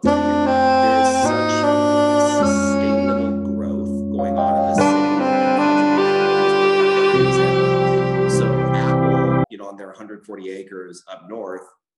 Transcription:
0.03 tine electric piano F2 A3 C4 F4 C5, tenor saxophone D4
0.46 tenor saxophone C4
1.22 tine electric piano G#2 A#3 F4 F#4 C5, tenor saxophone D#4
1.63 tenor saxophone D4
2.39 tine electric piano F2 G#3 C#4 F4, tenor saxophone C#4
2.44 tine electric piano C#5
4.19 tine electric piano C#5 F5
4.38 tine electric piano D#5 G5
4.58 tine electric piano C#5 F5
4.75 tine electric piano G2 G3 D4 F4 B4, tonewheel organ D3 G3 F4 B4
4.81 tenor saxophone D4
5.20 tenor saxophone C4
5.58 tenor saxophone D4
5.98 tenor saxophone G4
7.14 tine electric piano C2 C3 G3 C4 F4 C5, tonewheel organ F3 G3 C4 G4
8.31 tine electric piano C2 C3 G3 C4 D#4 C5, tonewheel organ E3
8.39 tine electric piano E4

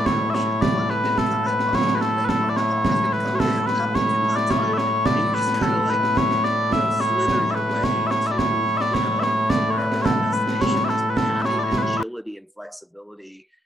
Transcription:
Already playing: bagpipes A2 A3 E4
0.06 bagpipes C#5, concert bass drum, snare
0.30 bagpipes E5
0.34 bagpipes C#5, snare
0.61 bagpipes D5, concert bass drum, snare
0.90 bagpipes B4, snare
1.04 snare
1.18 bagpipes A4, concert bass drum, snare
1.45 bagpipes B4, snare
1.59 snare
1.73 bagpipes C#5, concert bass drum, snare
1.87 snare
1.95 bagpipes B4
2.01 bagpipes A4, snare
2.25 bagpipes B4
2.29 bagpipes A4, concert bass drum, snare
2.49 bagpipes D5
2.57 bagpipes C#5, snare
2.85 concert bass drum, snare
3.12 bagpipes B4, snare
3.26 snare
3.35 bagpipes C#5
3.39 bagpipes A4, concert bass drum, snare
3.66 bagpipes B4, snare
3.95 bagpipes C#5, concert bass drum, snare
4.23 snare
4.36 bagpipes D5, snare
4.51 bagpipes C#5, concert bass drum, snare
4.73 bagpipes E5
4.78 bagpipes C#5, snare
5.06 bagpipes D5, concert bass drum, snare
5.34 bagpipes B4, snare
5.47 snare
5.61 bagpipes A4, concert bass drum, snare
5.89 bagpipes B4, snare
6.03 snare
6.17 bagpipes C#5, concert bass drum, snare
6.31 snare
6.44 bagpipes D5, snare
6.72 bagpipes E5, concert bass drum, snare
7.00 bagpipes C#5, snare
7.28 concert bass drum, snare
7.51 bagpipes B4 E5
7.56 snare
7.70 snare
7.84 bagpipes C#5, concert bass drum, snare
8.07 bagpipes C#5 E5
8.11 snare
8.27 bagpipes E5
8.31 bagpipes D5
8.38 bagpipes C#5, concert bass drum, snare
8.67 snare
8.77 bagpipes D5 E5, snare
8.94 bagpipes C#5, concert bass drum, snare
9.20 bagpipes C#5 E5, snare
9.50 bagpipes D5, concert bass drum, snare
9.71 bagpipes C#5
9.78 bagpipes B4, snare
9.92 snare
10.02 bagpipes A4 C#5, concert bass drum, snare
10.33 bagpipes B4, snare
10.47 snare
10.61 bagpipes C#5, concert bass drum, snare
10.75 snare
10.85 bagpipes E5
10.89 bagpipes A4, snare
11.10 bagpipes B4
11.17 bagpipes A4, concert bass drum, snare
11.42 bagpipes C#5 E5, snare
11.59 bagpipes D5
11.64 bagpipes C#5
11.72 concert bass drum, snare
11.78 bagpipes B4
11.82 bagpipes C#5
11.97 bagpipes E5

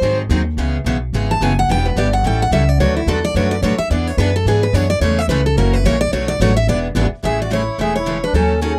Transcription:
Already playing: steel-string acoustic guitar C5
0.01 upright bass G#2, steel-string acoustic guitar D#3 F#3 C4 D#4 G#4
0.29 upright bass D#2, steel-string acoustic guitar D#3 F#3 C4 D#4 G#4
0.57 upright bass C#2, steel-string acoustic guitar C#3 E3 G#3 B3 C#4 E4 G#4
0.84 upright bass B1, steel-string acoustic guitar C#3 E3 G#3 B3 C#4 E4 G#4
1.13 upright bass G#1, steel-string acoustic guitar C#3 E3 G#3 B3 C#4 E4 G#4
1.31 steel-string acoustic guitar A5
1.41 upright bass F#1, steel-string acoustic guitar C#3 E3 G#3 B3 C#4 E4 G#4 G#5
1.59 steel-string acoustic guitar F#5
1.69 upright bass E1, steel-string acoustic guitar E3 G3 B3 D4 E4 G4 B4 G5
1.86 steel-string acoustic guitar B4
1.96 upright bass G1, steel-string acoustic guitar E3 G3 B3 D4 E4 G4 B4 D5
2.13 steel-string acoustic guitar F#5
2.24 upright bass A1, steel-string acoustic guitar E3 G3 C#4 E4 A4 G5
2.42 steel-string acoustic guitar F#5
2.51 upright bass C#2, steel-string acoustic guitar E3 G3 C#4 E4 A4 E5
2.69 steel-string acoustic guitar D5
2.78 upright bass D2, steel-string acoustic guitar D3 F#3 A3 D4 F#4 B4 C#5
2.96 steel-string acoustic guitar E4
3.06 upright bass E2, steel-string acoustic guitar D3 F#3 A3 D4 F#4 A4 B4
3.24 steel-string acoustic guitar D5
3.35 upright bass F#2, steel-string acoustic guitar D3 F#3 A3 D4 F#4 B4 C#5
3.51 steel-string acoustic guitar D5
3.62 upright bass A2, steel-string acoustic guitar D3 F#3 A3 D4 F#4 B4 C#5
3.78 steel-string acoustic guitar E5, muted upright bass stroke
3.90 upright bass E2, steel-string acoustic guitar E3 B3 D4 G#4 B4 D5
4.07 steel-string acoustic guitar C#5
4.17 upright bass F#2, steel-string acoustic guitar E3 B3 D4 G#4 B4
4.36 steel-string acoustic guitar A4
4.45 upright bass G#2, steel-string acoustic guitar E3 B3 D4 G#4 B4
4.63 steel-string acoustic guitar B4
4.73 upright bass F#2, steel-string acoustic guitar E3 B3 D4 G#4 B4 C#5
4.90 steel-string acoustic guitar D5
5.01 upright bass E2, steel-string acoustic guitar C#3 E3 G#3 A3 C#4 E4 G#4 A4 C#5
5.19 steel-string acoustic guitar E5
5.28 upright bass C#2, steel-string acoustic guitar C#3 E3 G#3 A3 C#4 E4 G#4 A4 B4
5.46 steel-string acoustic guitar A4
5.56 upright bass F#1, steel-string acoustic guitar C#3 E3 F#3 A#3 C#4 E4 F#4 A#4
5.73 steel-string acoustic guitar B4
5.84 upright bass A#1, steel-string acoustic guitar C#3 E3 F#3 A#3 C#4 E4 F#4 A#4 C#5
6.01 steel-string acoustic guitar D5
6.12 upright bass B1, steel-string acoustic guitar B2 F#3 A3 D4 F#4 B4 C#5
6.28 steel-string acoustic guitar D5
6.40 upright bass A1, steel-string acoustic guitar B2 F#3 A3 D4 F#4 B4 C#5
6.57 steel-string acoustic guitar E5
6.67 upright bass E1, steel-string acoustic guitar E3 B3 D4 G#4 B4 D5
6.95 upright bass G#1, steel-string acoustic guitar E3 B3 D4 G#4 B4
7.23 upright bass A1, steel-string acoustic guitar C#3 E3 G#3 A3 C#4 E4 G#4 A4 E5, accordion G#4
7.42 accordion F#4, steel-string acoustic guitar D5
7.50 steel-string acoustic guitar C#3 E3 G#3 A3 C#4 E4 G#4 A4 C#5, accordion E4
7.78 upright bass E1, steel-string acoustic guitar C#3 E3 G#3 A3 C#4 E4 G#4 A4 E5, accordion G#4
7.96 accordion E4, steel-string acoustic guitar C#5
8.06 steel-string acoustic guitar C#3 E3 G#3 A3 C#4 E4 G#4 A4
8.24 accordion D4, steel-string acoustic guitar B4
8.33 upright bass D#2, steel-string acoustic guitar D#3 F#3 C#4 D#4 A4, accordion C#4
8.61 steel-string acoustic guitar D#3 F#3 C#4 D#4 G#4 A4, accordion C#4

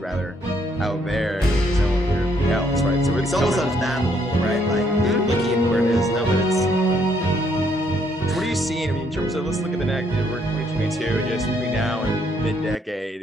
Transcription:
Already playing: trombone section F#2 F#3, french horn section A#3 D#4
0.11 double bass section F#1, cello section F#2, viola section A#3, violin section A#4 D#5
0.43 double bass section F#1, cello section F#2 D#3, trombone section D#3, viola section A#3, french horn section D#4, violin section A#4 D#5
0.76 double bass section F#1, cello section F#2, viola section A#3, violin section A#4 D#5
1.09 double bass section F#1, cello section F#2, viola section A#3, violin section A#4 D#5
1.40 tuba F1, double bass section F2, trombone section F3, cello section F3, french horn section F4, viola section F4 G#4, violin section F5 B5, concert bass drum, crash, impact
1.75 tuba F1, double bass section F2, viola section G#4 B4
2.07 tuba F1, double bass section F2, viola section G#4
2.36 tuba F1, double bass section F2, trombone section C#3, cello section C#3, french horn section C#4, violin section C#5
2.41 viola section F4 G#4
2.71 tuba F1, double bass section F2, viola section G#4 B4, violin section B4
3.04 tuba F1, double bass section F2, viola section G#4, violin section A#4
3.35 tuba F1, double bass section F2, cello section B2, trombone section B2, french horn section B3, viola section F4 G#4, violin section G#4
3.69 tuba F1, double bass section F2, viola section G#4 B4
4.00 tuba F1, double bass section F2, viola section G#4
4.31 tuba F1, double bass section F2, trombone section G#3, cello section G#3, french horn section G#4, violin section C#5
4.36 viola section F4 G#4
4.65 tuba F1, double bass section F2, viola section G#4 B4, violin section B4
4.97 tuba F1, double bass section F2, viola section G#4, violin section B4
5.27 tuba F#1, double bass section F#2, trombone section A#2, cello section A#3, viola section F#4, french horn section A#4, violin section A#4 A#5
5.31 viola section A#4
5.61 tuba F#1, double bass section F#2, viola section F#4 D#5, violin section B4
5.93 tuba F#1, double bass section F#2, viola section A#4, violin section C#5
6.25 tuba F#1, double bass section F#2, trombone section F#3, cello section F#3, french horn section F#4, viola section F#4 A#4, violin section D#5
6.58 tuba F#1, double bass section F#2, viola section F#4 D#5, violin section B4
6.90 tuba F#1, double bass section F#2, violin section A#4, viola section A#4
7.21 tuba F#1, double bass section F#2, cello section D#3, trombone section D#3, french horn section D#4, viola section F#4 A#4, violin section A#4
7.55 tuba F#1, double bass section F#2, viola section A#4 D#5
7.87 tuba F#1, double bass section F#2, viola section A#4
8.18 tuba F#1, double bass section F#2, trombone section D#3, cello section D#3, french horn section D#4, viola section F#4 A#4
8.51 tuba F#1, double bass section F#2, viola section A#4 D#5
8.84 tuba F#1, double bass section F#2, viola section A#4
9.13 double bass section G#1, tuba G#1, trombone section F3, cello section F3, french horn section F4, viola section G#4 B4
9.18 violin section D#5 G#5
9.48 double bass section G#1, tuba G#1, viola section B4 D#5
9.80 double bass section G#1, tuba G#1, viola section B4
10.10 double bass section G#1, tuba G#1, trombone section D#3, cello section D#3, french horn section D#4, viola section G#4 B4, violin section B4
10.43 double bass section G#1, tuba G#1, violin section B4, viola section B4 D#5
10.75 double bass section G#1, tuba G#1, viola section B4, violin section C#5
11.08 double bass section G#1, tuba G#1, trombone section B2, cello section B2, french horn section B3, viola section G#4 B4, violin section D#5
11.41 double bass section G#1, tuba G#1, viola section B4 D#5
11.74 double bass section G#1, tuba G#1, viola section B4
12.04 double bass section G#1, tuba G#1, trombone section D#3, cello section D#3, french horn section D#4, violin section G#4, viola section G#4 B4
12.37 tuba G#1, double bass section G#1, viola section B3 D#5, violin section A#4
12.70 tuba G#1, double bass section G#1, violin section B4, viola section B4

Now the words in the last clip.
rather out there, and with the zoning and everything else, right? So it's, it's almost unfathomable, right? Like mm-hmm. looking at where it is. No, but it's. what are you seeing? I mean, in terms of let's look at the next. You know, we're in 2022, just between now and mid-decade.